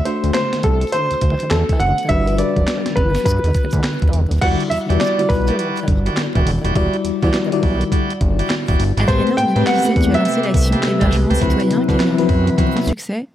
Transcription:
Already playing: fm electric piano A3 D4 F#4 C5
0.05 fm electric piano A3 D4 F#4 C5, grand piano C5, closed hi-hat
0.24 analog synth bass D2, closed hi-hat
0.34 grand piano C5, snare, clap, closed hi-hat
0.53 snare, closed hi-hat
0.63 analog synth bass C2, grand piano A4, kick, closed hi-hat
0.81 closed hi-hat
0.92 grand piano C5, closed hi-hat
1.11 analog synth bass D2, closed hi-hat
1.21 analog synth bass D2, kick, closed hi-hat
1.40 closed hi-hat
1.50 analog synth bass E2, grand piano A4, snare, clap, closed hi-hat
1.69 kick, closed hi-hat
1.80 analog synth bass F#1, grand piano F#5, closed hi-hat
1.98 closed hi-hat
2.09 analog synth bass G1, fm electric piano G3 D4 F#4 B4, grand piano E5, kick, closed hi-hat
2.27 closed hi-hat
2.38 fm electric piano G3 D4 F#4 B4, grand piano D5, closed hi-hat
2.56 analog synth bass F#1, kick, closed hi-hat
2.67 snare, clap, closed hi-hat
2.86 snare, closed hi-hat
2.96 analog synth bass G1, grand piano B4, kick, closed hi-hat
3.15 snare, closed hi-hat
3.25 analog synth bass G2, grand piano B4, kick, closed hi-hat
3.44 analog synth bass E2, closed hi-hat
3.54 kick, closed hi-hat
3.73 analog synth bass D2, kick, closed hi-hat
3.84 snare, clap, closed hi-hat
4.02 analog synth bass D#1, kick, closed hi-hat
4.13 analog synth bass E1, closed hi-hat
4.31 analog synth bass D#1, closed hi-hat
4.41 analog synth bass E1, fm electric piano G3 E4 F#4 D5, tonewheel organ E4 F#4 G4 D5, grand piano F#5, kick, closed hi-hat, crash
4.60 closed hi-hat
4.70 analog synth bass E2, grand piano E5, closed hi-hat
4.89 analog synth bass E2, fm electric piano G3 E4 F#4 D5, tonewheel organ E4 F#4 G4 D5, closed hi-hat
5.00 tonewheel organ E4 F#4 G4 D5, grand piano D5, snare, clap, closed hi-hat
5.19 fm electric piano G3 E4 F#4 D5, closed hi-hat
5.29 analog synth bass B1, grand piano B4, kick, open hi-hat
5.47 tonewheel organ E4 F#4 G4 D5, closed hi-hat
5.58 tonewheel organ E4 F#4 G4 D5, closed hi-hat
5.77 closed hi-hat
5.88 analog synth bass G1, kick, closed hi-hat
6.06 tonewheel organ E4 F#4 G4 D5, closed hi-hat
6.17 snare, clap, closed hi-hat
6.35 analog synth bass E1, tonewheel organ E4 F#4 G4 D5, kick, closed hi-hat
6.46 analog synth bass E1, open hi-hat
6.64 analog synth bass D#1, tonewheel organ E4 F#4 G4 D5, closed hi-hat
6.75 analog synth bass E1, fm electric piano G3 E4 F#4 D5, tonewheel organ E4 F#4 G4 D5, kick, closed hi-hat
6.93 closed hi-hat
7.05 analog synth bass E2, closed hi-hat
7.22 analog synth bass E2, fm electric piano G3 E4 F#4 D5, tonewheel organ E4 F#4 G4 D5, kick, closed hi-hat
7.33 snare, clap, closed hi-hat
7.52 fm electric piano G3 E4 F#4 D5, closed hi-hat
7.63 analog synth bass B1, tonewheel organ E4 F#4 G4 D5, kick, open hi-hat
7.81 closed hi-hat
7.92 tonewheel organ E4 F#4 G4 D5, kick, closed hi-hat
8.10 closed hi-hat
8.21 analog synth bass G1, kick, closed hi-hat
8.39 tonewheel organ E4 F#4 G4 D5, closed hi-hat
8.50 snare, clap, closed hi-hat
8.68 analog synth bass E1, tonewheel organ E4 F#4 G4 D5, kick, closed hi-hat
8.80 analog synth bass G1, open hi-hat
8.97 analog synth bass G#1, tonewheel organ E4 F#4 G4 D5, closed hi-hat
9.07 analog synth bass A1, analog synth pad C3 A3 G4 B4, fm electric piano A3 C4 G4 B4, tonewheel organ C4 G4 A4 B4, grand piano C5, kick, closed hi-hat
9.27 closed hi-hat
9.37 analog synth bass A2, grand piano G5, closed hi-hat
9.55 analog synth bass A2, fm electric piano A3 C4 G4 B4, tonewheel organ C4 G4 A4 B4, closed hi-hat
9.66 tonewheel organ C4 G4 A4 B4, grand piano F#5, snare, clap, closed hi-hat
9.85 fm electric piano A3 B3 G4 B4, closed hi-hat
9.91 fm electric piano C4
9.96 analog synth bass E2, kick, open hi-hat
10.14 tonewheel organ C4 G4 A4 B4, grand piano E5, closed hi-hat
10.25 tonewheel organ C4 G4 A4 B4, closed hi-hat
10.43 closed hi-hat
10.54 analog synth bass C2, kick, closed hi-hat
10.72 tonewheel organ C4 G4 A4 B4, closed hi-hat
10.83 snare, clap, closed hi-hat
11.01 analog synth bass A1, tonewheel organ C4 G4 A4 B4, kick, closed hi-hat
11.13 analog synth bass C2, open hi-hat
11.30 analog synth bass C#2, tonewheel organ C4 G4 A4 B4, closed hi-hat
11.41 analog synth bass D2, analog synth pad F#3 E4, fm electric piano F#3 C4 E4 B4, tonewheel organ C4 E4 F#4 B4, kick, closed hi-hat
11.60 closed hi-hat
11.71 analog synth bass D3, closed hi-hat
11.88 analog synth bass D3, fm electric piano F#3 C4 E4 B4, tonewheel organ C4 E4 F#4 B4, kick, closed hi-hat
12.00 snare, clap, closed hi-hat
12.18 fm electric piano F#3 C4 E4 B4, closed hi-hat
12.28 analog synth bass F#2, tonewheel organ C4 E4 F#4 B4, kick, open hi-hat
12.47 closed hi-hat
12.58 tonewheel organ C4 E4 F#4 B4, kick, snare, closed hi-hat
12.77 snare, closed hi-hat
12.87 analog synth bass D2, closed hi-hat

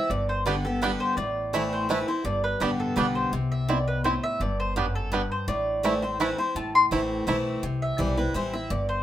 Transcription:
Already playing: steel-string acoustic guitar C4
0.10 upright bass G1, steel-string acoustic guitar G2, mandolin D5
0.29 mandolin C5
0.46 steel-string acoustic guitar D3 G3 B3 G4, five-string banjo B3 D4 G4, mandolin B4
0.65 steel-string acoustic guitar B3 G4, mandolin A4
0.81 steel-string acoustic guitar D3 G3 B3 G4, five-string banjo B3 D4 G4, mandolin B4
1.00 mandolin C5
1.17 upright bass A1, steel-string acoustic guitar A2, mandolin D5
1.53 steel-string acoustic guitar E3 A3 C4 E4, five-string banjo A3 E4
1.73 mandolin C5
1.89 steel-string acoustic guitar E3 A3 C4 E4, five-string banjo A3 E4, mandolin B4
2.08 steel-string acoustic guitar C4 E4, mandolin C5
2.24 upright bass G1, steel-string acoustic guitar G2, mandolin D5
2.44 mandolin B4
2.60 upright bass A1, steel-string acoustic guitar D3 G3 B3 G4, five-string banjo B3 D4 G4, mandolin G4
2.80 mandolin A4
2.96 upright bass B1, steel-string acoustic guitar D3 G3 B3 G4, five-string banjo B3 D4 G4, mandolin B4
3.15 mandolin C5
3.32 upright bass C2, steel-string acoustic guitar C3
3.52 mandolin E5
3.69 steel-string acoustic guitar B2, five-string banjo C4 E4, mandolin D5
3.88 mandolin B4
4.04 steel-string acoustic guitar A2, five-string banjo C4 E4, mandolin C5
4.23 mandolin E5
4.40 upright bass G1, steel-string acoustic guitar G2, mandolin D5
4.60 mandolin C5
4.76 steel-string acoustic guitar F#2, five-string banjo B3 D4 G4, mandolin B4
4.95 mandolin A4
5.12 steel-string acoustic guitar G2, five-string banjo B3 D4 G4, mandolin B4
5.32 mandolin C5
5.48 upright bass A1, steel-string acoustic guitar A2, mandolin D5
5.83 steel-string acoustic guitar E3 A3 C4 E4, five-string banjo A3 E4
6.02 steel-string acoustic guitar C4 E4, mandolin C5
6.20 steel-string acoustic guitar E3 A3 C4 E4, five-string banjo A3 E4, mandolin B4
6.38 steel-string acoustic guitar C4 E4, mandolin C5
6.55 upright bass A1, steel-string acoustic guitar A2, mandolin A5
6.75 mandolin C6
6.91 upright bass A1, steel-string acoustic guitar E3 A3 C4 E4, five-string banjo A3 E4
7.27 upright bass B1, steel-string acoustic guitar E3 A3 C4 E4, five-string banjo A3 E4
7.63 upright bass C2, steel-string acoustic guitar C3
7.82 mandolin E5
7.98 upright bass B1, steel-string acoustic guitar E3 G3 C4 E4, mandolin D5
8.17 steel-string acoustic guitar C4 E4, mandolin B4
8.34 upright bass A1, steel-string acoustic guitar E3 G3 C4 E4, mandolin C5
8.53 steel-string acoustic guitar C4 E4, mandolin E5
8.70 upright bass G1, steel-string acoustic guitar G2, mandolin D5
8.89 mandolin C5

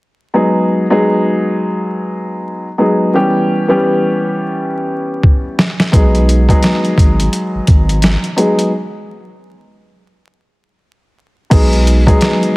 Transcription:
0.34 grand piano F#3 G#3 B3 D#4 G#4
0.90 grand piano F#3 G#3 B3 D#4 G#4
2.78 grand piano F#3 G#3 B3 D#4 G#4
3.14 grand piano E3 G3 B3 C#4 G4
3.68 grand piano E3 G3 B3 C#4 G4
5.23 kick
5.59 snare
5.80 snare
5.92 sub bass B1, grand piano F#3 G#3 B3 D#4 G#4, kick, closed hi-hat
6.15 closed hi-hat
6.29 closed hi-hat
6.48 grand piano F#3 G#3 B3 D#4 G#4, kick, closed hi-hat
6.63 snare, closed hi-hat
6.85 closed hi-hat
6.98 sub bass G#1, kick, closed hi-hat
7.20 closed hi-hat
7.33 closed hi-hat
7.54 sub bass G#1
7.67 sub bass G#1, kick, closed hi-hat
7.89 closed hi-hat
8.02 snare, closed hi-hat
8.24 closed hi-hat
8.36 grand piano F#3 G#3 B3 D#4 G#4, closed hi-hat
8.59 closed hi-hat
11.50 sub bass B1, grand piano F#3 G#3 B3 D#4 G#4, kick, closed hi-hat, crash
11.73 closed hi-hat
11.87 closed hi-hat
12.07 grand piano F#3 G#3 B3 D#4 G#4, kick, closed hi-hat
12.21 snare, closed hi-hat
12.43 closed hi-hat

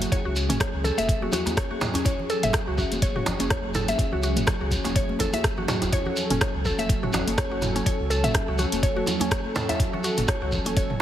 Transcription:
Already playing: analog synth pad F#3 C#4 G#4
0.00 closed hi-hat, high conga, shekere
0.12 synth pluck C#5, kick, closed hi-hat, djembe tone, shekere
0.25 sub bass C#2, synth pluck F#4
0.36 closed hi-hat, shekere
0.49 sub bass F#1, synth pluck C#4, closed hi-hat, mid tom, high conga, shekere
0.60 synth pluck C#5, kick, cross-stick, closed hi-hat, djembe slap
0.74 sub bass C#2
0.84 synth pluck A4, closed hi-hat, low conga, shekere
0.98 sub bass E1, synth pluck E5, closed hi-hat, high conga, shekere
1.09 kick, closed hi-hat, shekere
1.22 synth pluck F#4, high conga
1.32 synth pluck F#4, closed hi-hat, djembe tone, low conga, shekere
1.46 closed hi-hat, djembe tone, high conga, shekere
1.57 synth pluck C#5, kick, cross-stick, closed hi-hat
1.71 synth pluck F#4, high conga
1.81 closed hi-hat, mid tom, djembe slap, shekere
1.94 synth pluck C#4, closed hi-hat, djembe tone, shekere
2.05 sub bass F#1, synth pluck C#5, kick, closed hi-hat, djembe tone, shekere
2.19 low conga
2.30 synth pluck A4, closed hi-hat, shekere
2.43 sub bass F#1, synth pluck E5, closed hi-hat, mid tom, high conga, shekere
2.53 kick, cross-stick, closed hi-hat, djembe slap
2.67 sub bass C#2, synth pluck F#4
2.78 synth pluck F#4, kick, low conga, shekere
2.92 sub bass E1, closed hi-hat, high conga, shekere
3.02 synth pluck C#5, kick, closed hi-hat, shekere
3.16 synth pluck F#4, mid tom
3.26 sub bass F#1, closed hi-hat, djembe slap, low conga, shekere
3.39 sub bass F#1, synth pluck C#4, closed hi-hat, high conga, shekere
3.50 synth pluck C#5, kick, cross-stick, closed hi-hat, djembe tone
3.64 high conga
3.74 synth pluck A4, closed hi-hat, mid tom, djembe tone, shekere
3.88 synth pluck E5, closed hi-hat, high conga, shekere
3.98 kick, closed hi-hat, djembe tone, shekere
4.12 sub bass C#2, synth pluck F#4, low conga
4.23 synth pluck F#4, closed hi-hat, shekere
4.36 sub bass F#1, closed hi-hat, mid tom, high conga, shekere
4.47 synth pluck C#5, kick, cross-stick, closed hi-hat, djembe slap, shekere
4.61 sub bass C#2, synth pluck F#4
4.71 kick, closed hi-hat, low conga, shekere
4.84 sub bass E1, synth pluck C#4, closed hi-hat, djembe slap, high conga, shekere
4.95 synth pluck C#5, kick, closed hi-hat, shekere
5.09 high conga
5.19 synth pluck A4, kick, closed hi-hat, djembe tone, low conga, shekere
5.33 synth pluck E5, closed hi-hat, high conga, djembe tone, shekere
5.44 kick, cross-stick, closed hi-hat, shekere
5.57 sub bass F#1, synth pluck F#4, high conga, low conga
5.68 synth pluck F#4, closed hi-hat, mid tom, djembe slap, shekere
5.82 sub bass F#1, closed hi-hat, djembe tone, shekere
5.92 sub bass F#1, analog synth pad A4, synth pluck C#5, kick, closed hi-hat, djembe tone, shekere
6.06 synth pluck F#4, low conga
6.16 closed hi-hat, shekere
6.30 sub bass F#1, synth pluck C#4, closed hi-hat, mid tom, high conga, shekere
6.41 synth pluck C#5, kick, cross-stick, closed hi-hat, djembe slap, shekere
6.54 sub bass C#2
6.65 synth pluck A4, kick, low conga, shekere
6.78 sub bass E1, synth pluck E5, closed hi-hat, high conga, shekere
6.89 kick, closed hi-hat, shekere
7.03 synth pluck F#4, mid tom
7.13 sub bass F#1, synth pluck F#4, closed hi-hat, djembe slap, low conga, shekere
7.27 sub bass F#1, closed hi-hat, high conga, shekere
7.38 synth pluck C#5, kick, cross-stick, closed hi-hat, djembe tone
7.51 synth pluck F#4, high conga
7.62 closed hi-hat, mid tom, djembe tone, shekere
7.75 synth pluck C#4, closed hi-hat, high conga, shekere
7.86 synth pluck C#5, kick, closed hi-hat, djembe tone, shekere
8.00 sub bass C#2
8.10 synth pluck A4, closed hi-hat, shekere
8.24 sub bass F#1, synth pluck E5, closed hi-hat, mid tom, high conga, shekere
8.34 kick, cross-stick, closed hi-hat, djembe slap, shekere
8.48 sub bass C#2, synth pluck F#4
8.58 synth pluck F#4, closed hi-hat, low conga, shekere
8.72 sub bass E1, closed hi-hat, high conga, shekere
8.83 synth pluck C#5, kick, closed hi-hat, shekere
8.97 synth pluck F#4, high conga
9.06 closed hi-hat, djembe tone, low conga, shekere
9.20 synth pluck C#4, closed hi-hat, djembe tone, high conga, shekere
9.31 synth pluck C#5, kick, cross-stick, closed hi-hat, shekere
9.45 high conga
9.55 synth pluck A4, closed hi-hat, mid tom, djembe slap, shekere
9.69 synth pluck E5, closed hi-hat, djembe tone, shekere
9.79 sub bass F#1, kick, closed hi-hat, djembe tone, shekere
9.93 synth pluck F#4, low conga
10.04 synth pluck F#4, closed hi-hat, shekere
10.17 sub bass F#1, closed hi-hat, mid tom, high conga, shekere
10.27 synth pluck C#5, kick, cross-stick, closed hi-hat, djembe slap, shekere
10.41 sub bass C#2, synth pluck F#4
10.52 kick, low conga, shekere
10.65 sub bass E1, synth pluck C#4, closed hi-hat, high conga, shekere
10.77 synth pluck C#5, kick, closed hi-hat, shekere
10.90 mid tom

